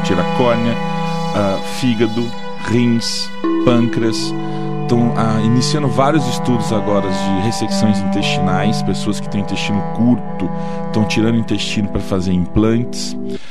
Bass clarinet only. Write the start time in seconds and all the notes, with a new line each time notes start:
0.00 E3
0.51 E3
4.17 D3
6.19 E3
6.70 G3
7.70 G3
8.21 D3
9.23 E3
10.24 E3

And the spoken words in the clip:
tira a córnea, a fígado, rins, pâncreas. Estão ah, iniciando vários estudos agora de ressecções intestinais, pessoas que têm intestino curto estão tirando intestino para fazer implantes.